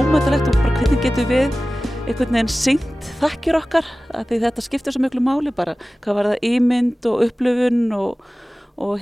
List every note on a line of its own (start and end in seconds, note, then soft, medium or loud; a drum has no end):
0.00 0.49 C#2 loud
0.00 0.87 C#3 medium
0.00 0.84 G#3 medium
0.00 0.84 A#3 medium
0.00 0.87 C#4 medium
0.00 0.83 F4 medium
0.00 0.86 F4 medium
0.00 0.76 G#4 medium
0.00 0.82 G#4 medium
0.00 0.87 A#4 medium
0.00 4.73 A#4 medium
0.00 0.50 C5 loud
0.00 2.77 F5 medium
0.00 2.77 G#5 medium
0.21 closed hi-hat medium
0.53 0.83 A1 loud
0.53 0.86 A#4 loud
0.53 kick loud
0.53 closed hi-hat medium
0.84 1.47 A#1 loud
0.84 1.79 A#2 medium
0.84 1.72 G#3 medium
0.84 1.72 A#3 medium
0.84 1.73 D4 medium
0.84 1.80 D4 medium
0.84 1.73 F4 medium
0.84 1.80 F4 medium
0.84 0.93 G#4 medium
0.84 1.48 A#4 loud
0.84 2.80 D6 medium
0.84 kick loud
0.84 closed hi-hat medium
0.93 1.77 A#4 loud
1.19 closed hi-hat medium
1.50 1.81 G1 loud
1.50 1.84 G#4 loud
1.50 snare soft
1.50 closed hi-hat medium
1.81 2.49 G#1 loud
1.81 2.70 G#3 medium
1.81 2.70 A#3 medium
1.81 2.70 D4 medium
1.81 2.71 F4 medium
1.81 1.91 A4 medium
1.81 snare loud
1.81 closed hi-hat medium
1.86 2.79 D4 medium
1.86 2.78 F4 medium
1.86 2.52 G#4 loud
1.92 2.75 A#4 medium
2.17 closed hi-hat medium
2.49 2.79 D2 loud
2.49 kick medium
2.49 closed hi-hat medium
2.79 3.43 D#2 loud
2.79 3.75 D#3 medium
2.79 3.67 G3 loud
2.79 3.68 A#3 medium
2.79 3.68 C#4 medium
2.79 3.69 D#4 medium
2.79 3.69 A#4 medium
2.79 6.69 D#5 medium
2.79 6.69 G5 medium
2.79 4.75 C#6 medium
2.79 kick loud
2.79 closed hi-hat loud
2.83 3.76 A#3 medium
2.83 3.76 C#4 medium
2.83 3.44 G4 loud
3.14 closed hi-hat medium
3.46 3.76 C2 loud
3.46 3.81 G#4 loud
3.46 kick medium
3.46 closed hi-hat medium
3.78 4.41 C#2 loud
3.78 4.66 G3 medium
3.78 4.66 A#3 medium
3.78 4.67 C#4 medium
3.78 4.74 C#4 medium
3.78 4.67 D#4 medium
3.78 4.74 G4 medium
3.78 4.30 A#4 loud
3.78 4.68 A#4 medium
3.78 snare loud
3.78 closed hi-hat medium
4.13 closed hi-hat medium
4.45 4.75 G1 medium
4.45 4.76 A#4 medium
4.45 kick loud
4.45 closed hi-hat medium
4.76 5.39 G#1 loud
4.76 5.71 C3 medium
4.76 5.64 G#3 medium
4.76 5.64 C4 medium
4.76 6.37 C4 medium
4.76 5.65 D#4 medium
4.76 6.37 D#4 medium
4.76 6.71 G#4 medium
4.76 6.37 G#4 loud
4.76 5.66 C5 medium
4.76 5.65 G5 medium
4.76 6.71 C6 medium
4.76 kick loud
4.76 closed hi-hat medium
5.10 closed hi-hat medium
5.42 5.72 G1 medium
5.42 kick loud
5.42 snare soft
5.42 closed hi-hat medium
5.74 6.37 G#1 loud
5.74 6.62 G#3 medium
5.74 6.62 C4 medium
5.74 6.63 D#4 medium
5.74 6.64 C5 medium
5.74 6.63 G5 medium
5.74 snare medium
5.94 snare medium
6.41 6.71 G1 medium
6.41 snare loud
6.58 snare medium